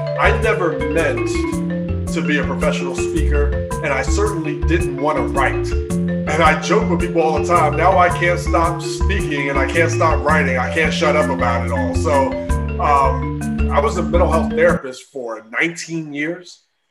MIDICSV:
0, 0, Header, 1, 4, 480
1, 0, Start_track
1, 0, Key_signature, -1, "major"
1, 0, Tempo, 365854
1, 1997, Time_signature, 12, 3, 24, 8
1, 19378, End_track
2, 0, Start_track
2, 0, Title_t, "Balafon"
2, 0, Program_c, 0, 12
2, 0, Note_on_c, 0, 50, 81
2, 0, Note_on_c, 0, 76, 70
2, 88, Note_on_c, 0, 74, 80
2, 187, Note_off_c, 0, 76, 0
2, 208, Note_on_c, 0, 72, 70
2, 307, Note_off_c, 0, 74, 0
2, 317, Note_off_c, 0, 50, 0
2, 333, Note_on_c, 0, 50, 83
2, 338, Note_on_c, 0, 70, 71
2, 427, Note_off_c, 0, 72, 0
2, 446, Note_on_c, 0, 69, 71
2, 552, Note_off_c, 0, 70, 0
2, 575, Note_on_c, 0, 70, 75
2, 666, Note_off_c, 0, 69, 0
2, 695, Note_on_c, 0, 69, 68
2, 791, Note_off_c, 0, 70, 0
2, 806, Note_off_c, 0, 50, 0
2, 813, Note_on_c, 0, 70, 72
2, 911, Note_off_c, 0, 69, 0
2, 943, Note_on_c, 0, 72, 72
2, 1030, Note_off_c, 0, 70, 0
2, 1062, Note_on_c, 0, 62, 79
2, 1065, Note_on_c, 0, 70, 73
2, 1155, Note_off_c, 0, 72, 0
2, 1192, Note_on_c, 0, 69, 72
2, 1276, Note_off_c, 0, 70, 0
2, 1307, Note_on_c, 0, 67, 72
2, 1400, Note_off_c, 0, 69, 0
2, 1421, Note_on_c, 0, 65, 68
2, 1517, Note_off_c, 0, 67, 0
2, 1524, Note_off_c, 0, 65, 0
2, 1530, Note_off_c, 0, 62, 0
2, 1537, Note_on_c, 0, 64, 70
2, 1540, Note_on_c, 0, 65, 79
2, 1643, Note_off_c, 0, 65, 0
2, 1658, Note_on_c, 0, 65, 73
2, 1751, Note_off_c, 0, 64, 0
2, 1770, Note_on_c, 0, 64, 77
2, 1872, Note_off_c, 0, 65, 0
2, 1887, Note_on_c, 0, 62, 68
2, 1987, Note_off_c, 0, 64, 0
2, 2005, Note_on_c, 0, 53, 75
2, 2106, Note_off_c, 0, 62, 0
2, 2232, Note_on_c, 0, 72, 65
2, 2475, Note_on_c, 0, 67, 66
2, 2480, Note_off_c, 0, 53, 0
2, 2716, Note_on_c, 0, 53, 78
2, 2953, Note_off_c, 0, 72, 0
2, 2953, Note_on_c, 0, 69, 73
2, 3181, Note_off_c, 0, 53, 0
2, 3194, Note_off_c, 0, 67, 0
2, 3197, Note_on_c, 0, 53, 76
2, 3417, Note_off_c, 0, 69, 0
2, 3433, Note_on_c, 0, 69, 77
2, 3672, Note_on_c, 0, 65, 62
2, 3675, Note_off_c, 0, 53, 0
2, 3894, Note_off_c, 0, 65, 0
2, 3898, Note_off_c, 0, 69, 0
2, 3910, Note_on_c, 0, 65, 82
2, 3913, Note_on_c, 0, 69, 65
2, 4142, Note_off_c, 0, 69, 0
2, 4157, Note_on_c, 0, 69, 66
2, 4371, Note_off_c, 0, 69, 0
2, 4387, Note_on_c, 0, 69, 79
2, 4391, Note_off_c, 0, 65, 0
2, 4623, Note_on_c, 0, 72, 70
2, 4863, Note_on_c, 0, 50, 78
2, 4869, Note_off_c, 0, 69, 0
2, 5100, Note_on_c, 0, 69, 65
2, 5107, Note_off_c, 0, 72, 0
2, 5345, Note_on_c, 0, 64, 65
2, 5347, Note_off_c, 0, 50, 0
2, 5580, Note_on_c, 0, 50, 78
2, 5825, Note_off_c, 0, 69, 0
2, 5834, Note_on_c, 0, 65, 66
2, 6050, Note_off_c, 0, 50, 0
2, 6065, Note_on_c, 0, 50, 73
2, 6067, Note_off_c, 0, 64, 0
2, 6280, Note_off_c, 0, 65, 0
2, 6296, Note_on_c, 0, 65, 74
2, 6537, Note_on_c, 0, 62, 63
2, 6547, Note_off_c, 0, 50, 0
2, 6763, Note_off_c, 0, 65, 0
2, 6766, Note_off_c, 0, 62, 0
2, 6779, Note_on_c, 0, 65, 67
2, 6782, Note_on_c, 0, 62, 82
2, 6997, Note_off_c, 0, 65, 0
2, 7013, Note_on_c, 0, 65, 70
2, 7242, Note_off_c, 0, 65, 0
2, 7257, Note_on_c, 0, 65, 79
2, 7265, Note_off_c, 0, 62, 0
2, 7498, Note_on_c, 0, 69, 73
2, 7741, Note_on_c, 0, 53, 77
2, 7742, Note_off_c, 0, 65, 0
2, 7981, Note_on_c, 0, 72, 67
2, 7982, Note_off_c, 0, 69, 0
2, 8224, Note_off_c, 0, 53, 0
2, 8228, Note_on_c, 0, 67, 64
2, 8472, Note_on_c, 0, 53, 80
2, 8703, Note_off_c, 0, 72, 0
2, 8705, Note_on_c, 0, 69, 75
2, 8927, Note_off_c, 0, 53, 0
2, 8942, Note_on_c, 0, 53, 81
2, 8947, Note_off_c, 0, 67, 0
2, 9168, Note_off_c, 0, 69, 0
2, 9184, Note_on_c, 0, 69, 78
2, 9423, Note_on_c, 0, 65, 66
2, 9424, Note_off_c, 0, 53, 0
2, 9649, Note_off_c, 0, 65, 0
2, 9650, Note_off_c, 0, 69, 0
2, 9665, Note_on_c, 0, 65, 80
2, 9666, Note_on_c, 0, 69, 63
2, 9885, Note_off_c, 0, 69, 0
2, 9901, Note_on_c, 0, 69, 70
2, 10122, Note_off_c, 0, 69, 0
2, 10138, Note_on_c, 0, 69, 86
2, 10144, Note_off_c, 0, 65, 0
2, 10387, Note_on_c, 0, 72, 81
2, 10621, Note_off_c, 0, 69, 0
2, 10632, Note_on_c, 0, 50, 80
2, 10863, Note_on_c, 0, 69, 64
2, 10865, Note_off_c, 0, 72, 0
2, 11108, Note_off_c, 0, 50, 0
2, 11110, Note_on_c, 0, 64, 69
2, 11352, Note_on_c, 0, 50, 78
2, 11583, Note_off_c, 0, 69, 0
2, 11587, Note_on_c, 0, 65, 70
2, 11799, Note_off_c, 0, 50, 0
2, 11815, Note_on_c, 0, 50, 69
2, 11827, Note_off_c, 0, 64, 0
2, 12043, Note_off_c, 0, 65, 0
2, 12059, Note_on_c, 0, 65, 70
2, 12296, Note_on_c, 0, 62, 63
2, 12299, Note_off_c, 0, 50, 0
2, 12510, Note_off_c, 0, 65, 0
2, 12513, Note_off_c, 0, 62, 0
2, 12526, Note_on_c, 0, 65, 66
2, 12529, Note_on_c, 0, 62, 74
2, 12759, Note_off_c, 0, 65, 0
2, 12775, Note_on_c, 0, 65, 70
2, 13009, Note_off_c, 0, 65, 0
2, 13016, Note_off_c, 0, 62, 0
2, 13025, Note_on_c, 0, 65, 79
2, 13265, Note_on_c, 0, 69, 70
2, 13504, Note_on_c, 0, 53, 78
2, 13505, Note_off_c, 0, 65, 0
2, 13745, Note_off_c, 0, 69, 0
2, 13748, Note_on_c, 0, 72, 61
2, 13982, Note_on_c, 0, 74, 58
2, 13985, Note_off_c, 0, 53, 0
2, 14219, Note_on_c, 0, 53, 73
2, 14459, Note_on_c, 0, 65, 70
2, 14467, Note_off_c, 0, 72, 0
2, 14703, Note_off_c, 0, 53, 0
2, 14704, Note_off_c, 0, 74, 0
2, 14704, Note_on_c, 0, 60, 74
2, 14945, Note_on_c, 0, 72, 71
2, 15183, Note_off_c, 0, 65, 0
2, 15186, Note_off_c, 0, 60, 0
2, 15433, Note_on_c, 0, 60, 79
2, 15667, Note_off_c, 0, 72, 0
2, 15675, Note_on_c, 0, 65, 61
2, 15897, Note_off_c, 0, 60, 0
2, 15913, Note_on_c, 0, 60, 73
2, 16160, Note_on_c, 0, 74, 75
2, 16391, Note_off_c, 0, 60, 0
2, 16393, Note_off_c, 0, 65, 0
2, 16397, Note_on_c, 0, 50, 77
2, 16635, Note_off_c, 0, 74, 0
2, 16643, Note_on_c, 0, 69, 60
2, 16874, Note_off_c, 0, 50, 0
2, 16882, Note_on_c, 0, 70, 66
2, 17122, Note_on_c, 0, 50, 84
2, 17349, Note_on_c, 0, 62, 72
2, 17358, Note_off_c, 0, 69, 0
2, 17594, Note_on_c, 0, 57, 76
2, 17597, Note_off_c, 0, 50, 0
2, 17598, Note_off_c, 0, 70, 0
2, 17840, Note_on_c, 0, 69, 70
2, 18072, Note_off_c, 0, 62, 0
2, 18074, Note_off_c, 0, 57, 0
2, 18313, Note_on_c, 0, 57, 67
2, 18555, Note_on_c, 0, 62, 69
2, 18558, Note_off_c, 0, 69, 0
2, 18780, Note_off_c, 0, 57, 0
2, 18796, Note_on_c, 0, 57, 82
2, 19034, Note_on_c, 0, 70, 67
2, 19276, Note_off_c, 0, 57, 0
2, 19276, Note_off_c, 0, 62, 0
2, 19277, Note_on_c, 0, 53, 82
2, 19378, Note_off_c, 0, 53, 0
2, 19378, Note_off_c, 0, 70, 0
2, 19378, End_track
3, 0, Start_track
3, 0, Title_t, "Upright bass"
3, 0, Program_c, 1, 32
3, 0, Note_on_c, 1, 50, 85
3, 234, Note_off_c, 1, 50, 0
3, 320, Note_on_c, 1, 38, 93
3, 519, Note_off_c, 1, 38, 0
3, 561, Note_on_c, 1, 50, 88
3, 958, Note_off_c, 1, 50, 0
3, 1042, Note_on_c, 1, 38, 89
3, 1239, Note_off_c, 1, 38, 0
3, 1277, Note_on_c, 1, 33, 78
3, 1675, Note_off_c, 1, 33, 0
3, 1760, Note_on_c, 1, 38, 92
3, 1859, Note_off_c, 1, 38, 0
3, 1995, Note_on_c, 1, 41, 96
3, 2393, Note_off_c, 1, 41, 0
3, 2471, Note_on_c, 1, 41, 86
3, 2672, Note_off_c, 1, 41, 0
3, 2714, Note_on_c, 1, 53, 80
3, 3112, Note_off_c, 1, 53, 0
3, 3184, Note_on_c, 1, 41, 98
3, 3387, Note_off_c, 1, 41, 0
3, 3431, Note_on_c, 1, 53, 85
3, 3830, Note_off_c, 1, 53, 0
3, 3908, Note_on_c, 1, 41, 96
3, 4109, Note_off_c, 1, 41, 0
3, 4152, Note_on_c, 1, 36, 89
3, 4550, Note_off_c, 1, 36, 0
3, 4624, Note_on_c, 1, 41, 93
3, 4727, Note_off_c, 1, 41, 0
3, 4871, Note_on_c, 1, 38, 107
3, 5269, Note_off_c, 1, 38, 0
3, 5344, Note_on_c, 1, 38, 84
3, 5546, Note_off_c, 1, 38, 0
3, 5584, Note_on_c, 1, 50, 81
3, 5984, Note_off_c, 1, 50, 0
3, 6061, Note_on_c, 1, 38, 93
3, 6263, Note_off_c, 1, 38, 0
3, 6293, Note_on_c, 1, 50, 89
3, 6697, Note_off_c, 1, 50, 0
3, 6781, Note_on_c, 1, 38, 93
3, 6983, Note_off_c, 1, 38, 0
3, 7019, Note_on_c, 1, 33, 93
3, 7420, Note_off_c, 1, 33, 0
3, 7500, Note_on_c, 1, 38, 92
3, 7603, Note_off_c, 1, 38, 0
3, 7739, Note_on_c, 1, 41, 110
3, 8140, Note_off_c, 1, 41, 0
3, 8217, Note_on_c, 1, 41, 84
3, 8420, Note_off_c, 1, 41, 0
3, 8455, Note_on_c, 1, 53, 89
3, 8857, Note_off_c, 1, 53, 0
3, 8935, Note_on_c, 1, 41, 89
3, 9138, Note_off_c, 1, 41, 0
3, 9176, Note_on_c, 1, 53, 98
3, 9578, Note_off_c, 1, 53, 0
3, 9662, Note_on_c, 1, 41, 98
3, 9862, Note_off_c, 1, 41, 0
3, 9903, Note_on_c, 1, 36, 91
3, 10301, Note_off_c, 1, 36, 0
3, 10384, Note_on_c, 1, 41, 92
3, 10484, Note_off_c, 1, 41, 0
3, 10610, Note_on_c, 1, 38, 104
3, 11014, Note_off_c, 1, 38, 0
3, 11094, Note_on_c, 1, 38, 82
3, 11297, Note_off_c, 1, 38, 0
3, 11331, Note_on_c, 1, 50, 87
3, 11734, Note_off_c, 1, 50, 0
3, 11814, Note_on_c, 1, 38, 93
3, 12017, Note_off_c, 1, 38, 0
3, 12059, Note_on_c, 1, 50, 93
3, 12459, Note_off_c, 1, 50, 0
3, 12530, Note_on_c, 1, 38, 86
3, 12735, Note_off_c, 1, 38, 0
3, 12776, Note_on_c, 1, 33, 90
3, 13178, Note_off_c, 1, 33, 0
3, 13254, Note_on_c, 1, 38, 94
3, 13358, Note_off_c, 1, 38, 0
3, 13494, Note_on_c, 1, 41, 115
3, 14096, Note_off_c, 1, 41, 0
3, 14225, Note_on_c, 1, 41, 87
3, 14823, Note_off_c, 1, 41, 0
3, 14952, Note_on_c, 1, 41, 91
3, 15548, Note_off_c, 1, 41, 0
3, 15672, Note_on_c, 1, 41, 90
3, 16069, Note_off_c, 1, 41, 0
3, 16152, Note_on_c, 1, 41, 87
3, 16350, Note_off_c, 1, 41, 0
3, 16389, Note_on_c, 1, 38, 113
3, 16987, Note_off_c, 1, 38, 0
3, 17108, Note_on_c, 1, 38, 82
3, 17707, Note_off_c, 1, 38, 0
3, 17821, Note_on_c, 1, 38, 106
3, 18424, Note_off_c, 1, 38, 0
3, 18548, Note_on_c, 1, 38, 85
3, 18949, Note_off_c, 1, 38, 0
3, 19026, Note_on_c, 1, 38, 89
3, 19229, Note_off_c, 1, 38, 0
3, 19268, Note_on_c, 1, 41, 110
3, 19378, Note_off_c, 1, 41, 0
3, 19378, End_track
4, 0, Start_track
4, 0, Title_t, "Drums"
4, 329, Note_on_c, 9, 82, 21
4, 449, Note_off_c, 9, 82, 0
4, 449, Note_on_c, 9, 82, 20
4, 558, Note_off_c, 9, 82, 0
4, 558, Note_on_c, 9, 82, 62
4, 683, Note_off_c, 9, 82, 0
4, 683, Note_on_c, 9, 82, 21
4, 814, Note_off_c, 9, 82, 0
4, 1050, Note_on_c, 9, 82, 20
4, 1181, Note_off_c, 9, 82, 0
4, 1282, Note_on_c, 9, 82, 70
4, 1413, Note_off_c, 9, 82, 0
4, 1525, Note_on_c, 9, 82, 21
4, 1656, Note_off_c, 9, 82, 0
4, 2000, Note_on_c, 9, 82, 69
4, 2131, Note_off_c, 9, 82, 0
4, 2720, Note_on_c, 9, 82, 59
4, 2851, Note_off_c, 9, 82, 0
4, 3434, Note_on_c, 9, 82, 64
4, 3565, Note_off_c, 9, 82, 0
4, 3798, Note_on_c, 9, 82, 19
4, 3930, Note_off_c, 9, 82, 0
4, 4036, Note_on_c, 9, 82, 22
4, 4151, Note_off_c, 9, 82, 0
4, 4151, Note_on_c, 9, 82, 67
4, 4272, Note_off_c, 9, 82, 0
4, 4272, Note_on_c, 9, 82, 22
4, 4403, Note_off_c, 9, 82, 0
4, 4874, Note_on_c, 9, 82, 71
4, 5005, Note_off_c, 9, 82, 0
4, 5595, Note_on_c, 9, 82, 71
4, 5726, Note_off_c, 9, 82, 0
4, 6310, Note_on_c, 9, 82, 65
4, 6441, Note_off_c, 9, 82, 0
4, 6677, Note_on_c, 9, 82, 19
4, 6808, Note_off_c, 9, 82, 0
4, 6920, Note_on_c, 9, 82, 21
4, 7042, Note_off_c, 9, 82, 0
4, 7042, Note_on_c, 9, 82, 74
4, 7158, Note_off_c, 9, 82, 0
4, 7158, Note_on_c, 9, 82, 23
4, 7290, Note_off_c, 9, 82, 0
4, 7745, Note_on_c, 9, 82, 66
4, 7876, Note_off_c, 9, 82, 0
4, 8471, Note_on_c, 9, 82, 67
4, 8602, Note_off_c, 9, 82, 0
4, 9191, Note_on_c, 9, 82, 55
4, 9322, Note_off_c, 9, 82, 0
4, 9553, Note_on_c, 9, 82, 18
4, 9684, Note_off_c, 9, 82, 0
4, 9792, Note_on_c, 9, 82, 20
4, 9914, Note_off_c, 9, 82, 0
4, 9914, Note_on_c, 9, 82, 68
4, 10034, Note_off_c, 9, 82, 0
4, 10034, Note_on_c, 9, 82, 23
4, 10165, Note_off_c, 9, 82, 0
4, 10634, Note_on_c, 9, 82, 62
4, 10765, Note_off_c, 9, 82, 0
4, 11113, Note_on_c, 9, 82, 21
4, 11228, Note_off_c, 9, 82, 0
4, 11228, Note_on_c, 9, 82, 21
4, 11344, Note_off_c, 9, 82, 0
4, 11344, Note_on_c, 9, 82, 62
4, 11475, Note_off_c, 9, 82, 0
4, 12070, Note_on_c, 9, 82, 64
4, 12199, Note_off_c, 9, 82, 0
4, 12199, Note_on_c, 9, 82, 18
4, 12313, Note_off_c, 9, 82, 0
4, 12313, Note_on_c, 9, 82, 19
4, 12445, Note_off_c, 9, 82, 0
4, 12549, Note_on_c, 9, 82, 20
4, 12680, Note_off_c, 9, 82, 0
4, 12789, Note_on_c, 9, 82, 67
4, 12920, Note_off_c, 9, 82, 0
4, 13517, Note_on_c, 9, 82, 59
4, 13648, Note_off_c, 9, 82, 0
4, 14108, Note_on_c, 9, 82, 42
4, 14239, Note_off_c, 9, 82, 0
4, 14718, Note_on_c, 9, 82, 60
4, 14850, Note_off_c, 9, 82, 0
4, 15084, Note_on_c, 9, 82, 18
4, 15216, Note_off_c, 9, 82, 0
4, 15317, Note_on_c, 9, 82, 40
4, 15440, Note_off_c, 9, 82, 0
4, 15440, Note_on_c, 9, 82, 17
4, 15571, Note_off_c, 9, 82, 0
4, 15922, Note_on_c, 9, 82, 57
4, 16054, Note_off_c, 9, 82, 0
4, 16404, Note_on_c, 9, 82, 58
4, 16536, Note_off_c, 9, 82, 0
4, 17006, Note_on_c, 9, 82, 44
4, 17138, Note_off_c, 9, 82, 0
4, 17603, Note_on_c, 9, 82, 56
4, 17734, Note_off_c, 9, 82, 0
4, 17957, Note_on_c, 9, 82, 18
4, 18088, Note_off_c, 9, 82, 0
4, 18198, Note_on_c, 9, 82, 39
4, 18319, Note_off_c, 9, 82, 0
4, 18319, Note_on_c, 9, 82, 18
4, 18450, Note_off_c, 9, 82, 0
4, 18796, Note_on_c, 9, 82, 66
4, 18927, Note_off_c, 9, 82, 0
4, 19276, Note_on_c, 9, 82, 55
4, 19378, Note_off_c, 9, 82, 0
4, 19378, End_track
0, 0, End_of_file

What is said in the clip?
I never meant to be a professional speaker, and I certainly didn't want to write. And I joke with people all the time. Now I can't stop speaking, and I can't stop writing. I can't shut up about it all. So um, I was a mental health therapist for 19 years.